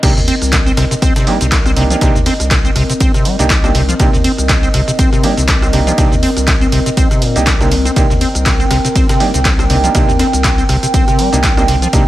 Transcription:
0.03 C2 C3 A#3 C4 D4 D#4 G4 A#4 D#5, kick, cross-stick, closed hi-hat, crash, ride, shaker
0.17 D#2 C3, snare, shaker
0.28 C4, closed hi-hat, open hi-hat
0.42 C2, cross-stick, closed hi-hat, shaker
0.52 C3, kick, snare, clap, closed hi-hat, ride, shaker
0.66 C4, closed hi-hat, shaker
0.77 C2 C3, cross-stick, snare, closed hi-hat, open hi-hat
0.91 C3, snare, closed hi-hat, shaker
1.02 C2 C4, kick, snare, closed hi-hat, ride, shaker
1.16 C3, cross-stick, snare, closed hi-hat, shaker
1.27 G3 A#3 D4 D#4 G4, snare, open hi-hat
1.41 C2 C3, snare, closed hi-hat, shaker
1.52 kick, snare, clap, closed hi-hat, ride, shaker
1.66 C4, cross-stick, snare, closed hi-hat, shaker
1.76 C3 A#3 D4 D#4 G4, closed hi-hat, open hi-hat
1.90 F3 A#3 D4 D#4 G4, closed hi-hat, shaker
2.01 C2 C3 A#3 D4 D#4 G4, kick, cross-stick, closed hi-hat, ride, shaker
2.15 D#2 C3, shaker
2.26 C4, snare, closed hi-hat, open hi-hat
2.40 C2, cross-stick, snare, closed hi-hat, shaker
2.51 C3, kick, snare, clap, closed hi-hat, ride, shaker
2.65 C4, closed hi-hat, shaker
2.76 C2 C3, cross-stick, closed hi-hat, open hi-hat
2.90 C3, closed hi-hat, shaker
3.00 C2 C4, kick, closed hi-hat, ride, shaker
3.14 C3, cross-stick, closed hi-hat, shaker
3.25 G3, closed hi-hat, open hi-hat
3.39 C2 C3 A#3 D4 D#4 G4, closed hi-hat, shaker
3.50 kick, snare, clap, closed hi-hat, ride, shaker
3.64 A#3 C4 D4 D#4 G4, cross-stick, snare, closed hi-hat, shaker
3.75 C3, snare, closed hi-hat, open hi-hat
3.89 F3, snare, closed hi-hat, shaker
4.00 C2 C3 A#3 D4 D#4 G4, kick, cross-stick, closed hi-hat, ride, shaker
4.13 D#2 C3, snare, shaker
4.24 C4, closed hi-hat, open hi-hat
4.38 C2, cross-stick, closed hi-hat, shaker
4.49 C3, kick, snare, clap, closed hi-hat, ride, shaker
4.63 C4, closed hi-hat, shaker
4.74 C2 C3, cross-stick, closed hi-hat, open hi-hat
4.88 C3, closed hi-hat, shaker
4.99 C2 C4, kick, closed hi-hat, ride, shaker
5.13 C3, cross-stick, closed hi-hat, shaker
5.24 G3 A#3 D4 D#4 G4, closed hi-hat, open hi-hat
5.37 C2 C3, snare, closed hi-hat, shaker
5.48 kick, snare, clap, closed hi-hat, ride, shaker
5.62 C4, cross-stick, snare, closed hi-hat, shaker
5.73 C3 A#3 D4 D#4 G4, closed hi-hat, open hi-hat
5.87 F3 A#3 D4 D#4 G4, closed hi-hat, shaker
5.98 C2 C3 A#3 D4 D#4 G4, kick, cross-stick, closed hi-hat, ride, shaker
6.12 D#2 C3, shaker
6.23 C4, open hi-hat
6.37 C2, cross-stick, snare, closed hi-hat, shaker
6.47 C3, kick, snare, clap, closed hi-hat, ride, shaker
6.61 C4, closed hi-hat, shaker
6.72 C2 C3, closed hi-hat, open hi-hat
6.86 C3, closed hi-hat, shaker
6.97 C2 C4, kick, closed hi-hat, ride, shaker
7.11 C3, cross-stick, closed hi-hat, shaker
7.22 A#2, closed hi-hat, open hi-hat
7.36 C2 C3 A#3 D4 D#4 G4, closed hi-hat, shaker
7.47 C2, kick, snare, clap, closed hi-hat, ride, shaker
7.60 C3 A#3 D4 D#4 G4, cross-stick, snare, closed hi-hat, shaker
7.71 D#3, snare, closed hi-hat, open hi-hat
7.85 C4, snare, closed hi-hat, shaker
7.96 C2 C3 A#3 D4 D#4 G4 G5, kick, cross-stick, closed hi-hat, ride, shaker
8.10 D#2 C3, snare, shaker
8.21 C4, closed hi-hat, open hi-hat
8.35 C2, cross-stick, closed hi-hat, shaker
8.46 C3, kick, snare, clap, closed hi-hat, ride, shaker
8.60 C4, closed hi-hat, shaker
8.71 C2 C3, cross-stick, snare, closed hi-hat, open hi-hat
8.85 C3, snare, closed hi-hat, shaker
8.96 C2 C4, kick, snare, closed hi-hat, ride, shaker
9.09 C3, cross-stick, snare, closed hi-hat, shaker
9.20 G3 A#3 D4 D#4 G4, snare, open hi-hat
9.34 C2 C3, snare, closed hi-hat, shaker
9.45 kick, snare, clap, closed hi-hat, ride, shaker
9.59 C4, cross-stick, snare, closed hi-hat, shaker
9.70 C3 A#3 D4 D#4 G4, closed hi-hat, open hi-hat
9.84 F3 A#3 D4 D#4 G4, closed hi-hat, shaker
9.95 C2 C3 A#3 D4 D#4 G4, kick, cross-stick, closed hi-hat, ride, shaker
10.08 D#2 C3, shaker
10.19 C4, snare, closed hi-hat, open hi-hat
10.33 C2, cross-stick, snare, closed hi-hat, shaker
10.44 C3, kick, snare, clap, closed hi-hat, ride, shaker
10.58 C4, closed hi-hat, shaker
10.69 C2 C3, cross-stick, closed hi-hat, open hi-hat
10.83 C3, closed hi-hat, shaker
10.94 C2 C4, kick, closed hi-hat, ride, shaker
11.08 C3, cross-stick, closed hi-hat, shaker
11.19 G3, closed hi-hat, open hi-hat
11.32 C2 C3 A#3 D4 D#4 G4, closed hi-hat, shaker
11.43 kick, snare, clap, closed hi-hat, ride, shaker
11.57 A#3 C4 D4 D#4 G4, cross-stick, snare, closed hi-hat, shaker
11.68 C3, snare, closed hi-hat, open hi-hat
11.82 F3, snare, closed hi-hat, shaker
11.93 C2 C3 A#3 D4 D#4 G4, kick, cross-stick, closed hi-hat, ride, shaker

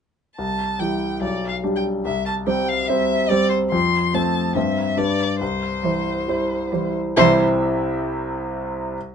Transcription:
0.37 C2 A5
0.79 E3 G3 E4 G4 G5
1.21 B1 D5
1.49 F5
1.63 G3 D4 G4
1.76 G5
2.05 C2 E5
2.26 A5
2.47 G3 C4 C5 G5
2.69 F5
2.87 G3 C4 C5 E5
3.29 G3 C4 C5 D5
3.50 C5
3.71 F2 C6
4.14 A3 C4 C5 A5
4.55 G2 G3 C4 C5 E5
4.97 G2 G3 D4 B4 D5
5.41 C2 C5
5.83 E3 G3 E4 C5
6.28 G3 E4 C5
6.72 E3 G3 E4 C5
7.17 C2 C3 E3 G3 E4 C5 E5

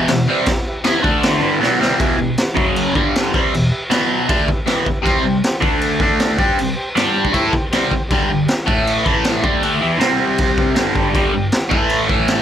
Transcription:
Already playing: E3
0.08 E2 B2 G4 B4 E5, snare, crash
0.28 C3 G3 C4 G4 B4 E5
0.46 G4 B4 E5, kick, snare, crash
0.67 G4 B4 E5
0.84 E3 B3 E4 G4 B4, snare, crash
0.89 E5
1.02 D3 A3 D4 A4 D5, kick
1.23 snare, crash
1.41 G2 D3 G3 E4 G4 B4
1.60 B2 F#3 B3, snare
1.79 C3 G3 C4 E4 G4, snare
1.84 B4
1.99 E2 B2 E3 E4 G4 B4, kick, crash
2.17 E2 B2 E4 G4 B4
2.38 E4 G4 B4, snare, crash
2.55 F#2 C#3 F#3 C#4 F#4 C#5, kick
2.76 crash
2.94 G2 D3 G3 D4 G4 D5, kick
3.16 snare, crash
3.32 C3 G3 C4 G4 B4 E5, kick
3.54 E2 B2, crash
3.71 G4 B4 E5
3.88 B2 F#3 B3 F#4 B4 F#5, snare, crash
4.10 F#4 B4 F#5
4.28 D3 A3 D4 G4 B4 E5, kick, crash
4.46 G4 B4 E5, muted overdriven electric guitar stroke, kick
4.65 E2 B2 E3 G4 B4 E5 G5, snare, crash
4.85 G4 B4 E5, muted overdriven electric guitar stroke, kick
5.02 C3 G3 C4 G4 C5, kick
5.06 G5, crash
5.23 C3 G3 G4 C5 G5
5.44 G4 C5 G5, snare, crash
5.61 D3 A3 D4 A4, kick
5.66 D5 A5
5.82 crash
6.00 D3 A3 D4 A4 D5 A5, kick
6.19 A4 D5 A5, snare, crash
6.38 G3 D4 G4 C5 G5, kick
6.59 C3 G3, crash
6.76 G4 C5 G5
6.96 G3 D4 G4 D5 G5, snare, crash
7.14 G4 D5 G5
7.25 kick
7.33 A3 E4 G4 A4 C5 G5, kick, crash
7.51 G4 C5 G5, muted overdriven electric guitar stroke, kick
7.70 C3 G3 G4 C5 G5, snare, crash
7.75 C4
7.88 G4 C5 G5, kick
7.93 muted overdriven electric guitar stroke
8.08 G2 D3 G4 D5 G5, kick, crash
8.13 G3
8.26 G2 G4 D5 G5
8.30 D3
8.45 G4 D5 G5, snare, crash
8.66 A2 E3 A3 A4 E5 A5, kick
8.87 crash
9.03 A2 E3 A3 A4 E5 A5, kick
9.24 A4 E5 A5, snare, crash
9.42 D3 A3 D4 G4 D5 G5, kick
9.62 D3 A3 D4, crash
9.81 E3 B3 E4 G4 D5 G5
9.98 C3 G3 C4 G4 C5, snare, crash
10.03 G5
10.19 G4 C5 F#5
10.38 G4 C5, kick, crash
10.42 G5
10.57 G4 C5 G5, kick
10.75 G2 D3 G3 G4 D5 G5, snare, crash
10.96 G4 D5 G5, kick
11.13 G2 D3 G3 G4 D5 G5, kick, crash
11.33 G2 D3 G4 D5 G5
11.52 G4 D5 G5, snare, crash
11.70 A2 E3 A3 A4 E5 A5, kick
11.90 crash
12.08 A2 E3 A3 A4 E5 A5, kick
12.28 A4 E5 A5, snare, crash

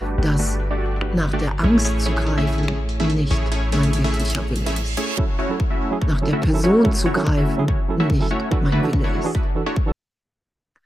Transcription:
Already playing: G1 G3 A3 D4 F#4 G4 A4 B4
0.18 G1 A3 D4 F#4 G4 B4, closed hi-hat
0.39 A3 D4 F#4 G4 B4, closed hi-hat
0.50 closed hi-hat
0.60 closed hi-hat
0.71 A3 D4 F#4 G4 D5
0.81 closed hi-hat
0.86 closed hi-hat
0.91 closed hi-hat
0.96 closed hi-hat
1.01 A3 D4 F#4 G4 B4, finger snap, closed hi-hat
1.22 closed hi-hat
1.33 A3 D4 F#4 G4 D5, closed hi-hat
1.43 closed hi-hat
1.62 A1 A3 C#4 E4 G#4 C#5, closed hi-hat
1.66 C#5
1.84 A3 C#4 E4 G#4 C#5, closed hi-hat
2.05 A3 C#4 E4 G#4 C#5, closed hi-hat
2.16 closed hi-hat
2.27 closed hi-hat
2.38 A3 C#4 E4 G#4 E5
2.47 closed hi-hat
2.53 closed hi-hat
2.58 closed hi-hat
2.63 closed hi-hat
2.68 A3 C#4 E4 G#4 C#5, finger snap, closed hi-hat
2.89 closed hi-hat
3.00 A3 C#4 E4 G#4 E5, closed hi-hat
3.10 closed hi-hat
3.31 A1 A3 C#4 E4 G#4 C#5, closed hi-hat
3.51 A3 C#4 E4 G#4 C#5, closed hi-hat
3.72 A3 C#4 E4 G#4 C#5, closed hi-hat
3.83 closed hi-hat
3.93 closed hi-hat
4.04 A3 C#4 E4 G#4 E5
4.14 closed hi-hat
4.20 closed hi-hat
4.25 closed hi-hat
4.30 closed hi-hat
4.35 A3 C#4 E4 G#4 C#5, finger snap, closed hi-hat, reverse cymbal
4.56 closed hi-hat
4.66 A3 C#4 E4 G#4 E5, closed hi-hat
4.76 closed hi-hat
4.97 A3 C#4 E4 G#4 C#5, closed hi-hat
5.17 F#3 A3 C#4 E4 F#4 A4 C#5, kick
5.39 A3 C#4 E4 F#4 C#5
5.49 F#3 C#4 E4 A4
5.60 kick
5.70 A3 C#4 E4 F#4 E5
5.91 F#3 C#4 E4 G#4
6.01 A3 C#4 E4 F#4 C#5, kick
6.21 F#3 C#4 E4 A4
6.33 A3 C#4 E4 F#4 E5
6.43 kick
6.53 F#3 C#4 E4 A4
6.64 A3 C#4 E4 F#4 C#5
6.84 F#3 A3 C#4 E4 F#4 A4 C#5, kick
7.06 A3 C#4 E4 F#4 C#5
7.15 F#3 C#4 E4 A4
7.27 kick
7.37 A3 C#4 E4 F#4 E5
7.57 F#3 C#4 E4 G#4
7.68 A3 C#4 E4 F#4 C#5, kick
7.88 F#3 C#4 E4 A4
8.00 A3 C#4 E4 F#4 E5
8.10 kick
8.20 F#3 C#4 E4 A4
8.31 A3 C#4 E4 F#4 C#5
8.51 E3 D4 E4 F#4 A4 B4, kick
8.72 A3 D4 E4 F#4 B4
8.82 E3 D4 F#4 A4
8.93 kick
9.04 A3 D4 E4 F#4 C#5
9.24 E3 D4 F#4 G#4
9.35 A3 D4 E4 F#4 B4, kick
9.55 E3 D4 F#4 A4
9.66 A3 D4 E4 F#4 C#5
9.76 kick
9.86 E3 D4 F#4 A4

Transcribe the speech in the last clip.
dass nach der Angst zu greifen nicht mein wirklicher Wille ist. Nach der Person zu greifen nicht mein Wille ist.